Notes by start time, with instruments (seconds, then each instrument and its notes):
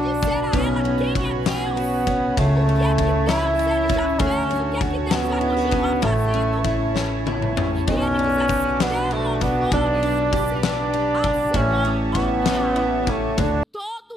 Already playing: upright bass B1, steel-string acoustic guitar B2 D4 F#4, flugelhorn D4
0.22 steel-string acoustic guitar D4, kick, ride
0.53 upright bass B1, steel-string acoustic guitar B3, flugelhorn C#4, accordion F#4 B4 C#5 B5, kick, ride
0.84 steel-string acoustic guitar C#4, ride
1.15 steel-string acoustic guitar F#4, kick, ride
1.46 flugelhorn B3, steel-string acoustic guitar C#4, snare, ride
1.76 steel-string acoustic guitar F#4, ride
2.07 steel-string acoustic guitar C#4, kick, ride
2.37 upright bass C#2, steel-string acoustic guitar C#3, flugelhorn A3, accordion E4 C#5 A5 C#6, kick, ride
2.66 steel-string acoustic guitar C#4, ride
2.97 steel-string acoustic guitar E4, kick, ride
3.27 steel-string acoustic guitar C#4, flugelhorn E4, snare, ride
3.59 steel-string acoustic guitar E4, ride
3.89 steel-string acoustic guitar C#4, kick, ride
4.19 upright bass D2, steel-string acoustic guitar D3, flugelhorn C#4, accordion F#4 C#5, kick, ride
4.50 steel-string acoustic guitar C#4, ride
4.81 steel-string acoustic guitar F#4, kick, ride
5.11 flugelhorn B3, steel-string acoustic guitar C#4, snare, ride
5.41 steel-string acoustic guitar E4, ride
5.57 steel-string acoustic guitar F#4
5.71 steel-string acoustic guitar C#4, kick, ride
6.02 upright bass A1, steel-string acoustic guitar A2, flugelhorn A3, accordion E4 C#5, kick, ride
6.34 steel-string acoustic guitar C#4, ride
6.64 steel-string acoustic guitar E4, kick, ride
6.95 steel-string acoustic guitar C#4, snare
7.26 steel-string acoustic guitar E4, high tom
7.42 mid tom
7.56 steel-string acoustic guitar C#4, mid tom
7.86 upright bass B1, steel-string acoustic guitar B2, flugelhorn C#4, accordion F#4 B4 D6, kick, ride
8.18 steel-string acoustic guitar D4, ride
8.49 steel-string acoustic guitar F#4, kick, ride
8.80 flugelhorn B3, steel-string acoustic guitar D4, snare, ride
9.11 flugelhorn A3, steel-string acoustic guitar F#4, ride
9.41 flugelhorn B3, steel-string acoustic guitar D4, kick, ride
9.70 upright bass B1, steel-string acoustic guitar B3, flugelhorn D4, accordion G4 D5 B5, kick, ride
10.03 steel-string acoustic guitar D4, ride
10.33 steel-string acoustic guitar G4, kick, ride
10.63 steel-string acoustic guitar D4, flugelhorn D4, snare, ride
10.94 steel-string acoustic guitar G4, ride
11.23 steel-string acoustic guitar D4, kick, ride
11.53 upright bass A1, steel-string acoustic guitar A2, flugelhorn C#4, accordion E5 A5 C#6, kick, ride
11.85 steel-string acoustic guitar C#4, ride
12.14 flugelhorn B3, steel-string acoustic guitar E4, kick, ride
12.46 steel-string acoustic guitar C#4, snare, ride
12.76 steel-string acoustic guitar E4, ride
13.07 flugelhorn A3, steel-string acoustic guitar C#4, kick, ride
13.37 upright bass D2, steel-string acoustic guitar D3, flugelhorn D4, accordion F#4 C#5, kick, ride